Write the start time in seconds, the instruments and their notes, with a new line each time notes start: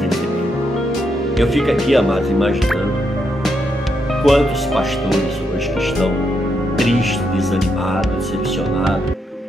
Already playing: analog synth bass F2, clean electric guitar C#3 A#3 F4, analog synth pad C#3 G#3 A#3 F4, electric slide guitar C#5
0.12 clean electric guitar F4, electric slide guitar G#4, snare, closed hi-hat
0.33 clean electric guitar A#3
0.53 analog synth bass C#2, clean electric guitar F4
0.74 clean electric guitar A#3, electric slide guitar A#4
0.94 analog synth bass C#2, clean electric guitar C#3, electric slide guitar G4, closed hi-hat
1.16 clean electric guitar A#3
1.37 clean electric guitar F4, kick
1.58 clean electric guitar A#3, electric slide guitar G#4
1.78 clean electric guitar F4, electric slide guitar A#4, snare, closed hi-hat
1.99 clean electric guitar A#3
2.20 clean electric guitar F4
2.41 clean electric guitar A#3
2.62 analog synth bass G#1, clean electric guitar G#2, analog synth pad C3 G4, electric slide guitar C5, kick, closed hi-hat
2.83 clean electric guitar C4
3.03 clean electric guitar D#4
3.24 analog synth bass C2, clean electric guitar C4
3.44 clean electric guitar D#4, electric slide guitar C#5, snare, closed hi-hat
3.87 analog synth bass G#1, clean electric guitar D#4, kick
4.08 clean electric guitar C4, electric slide guitar D#5
4.28 analog synth bass G#1, clean electric guitar G#2, electric slide guitar F5, kick, closed hi-hat
4.49 clean electric guitar C4
4.70 clean electric guitar D#4, electric slide guitar D#5
4.91 clean electric guitar C4
5.12 clean electric guitar D#4, electric slide guitar C#5, snare, closed hi-hat
5.54 clean electric guitar D#4
5.75 clean electric guitar C4, electric slide guitar A#4
5.95 analog synth bass F#1, clean electric guitar F#3, analog synth pad G#3 C#4 F#4, electric slide guitar G#4, closed hi-hat
6.17 clean electric guitar C#4
6.37 clean electric guitar F#4
6.58 analog synth bass G#1, clean electric guitar C#4
6.78 clean electric guitar F#4, snare, closed hi-hat
7.00 clean electric guitar C#4
7.20 analog synth bass F#1, clean electric guitar F#4
7.41 clean electric guitar C#4
7.61 analog synth bass F#1, clean electric guitar F#3, kick, closed hi-hat
7.83 clean electric guitar C#4
8.04 clean electric guitar F#4, kick
8.24 clean electric guitar C#4
8.45 clean electric guitar F#4, high tom
8.66 clean electric guitar C#4, mid tom
8.87 clean electric guitar F#4, mid tom
9.07 clean electric guitar C#4, floor tom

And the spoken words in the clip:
receberam. Eu fico aqui, amados, imaginando quantos pastores hoje que estão tristes, desanimados, decepcionados,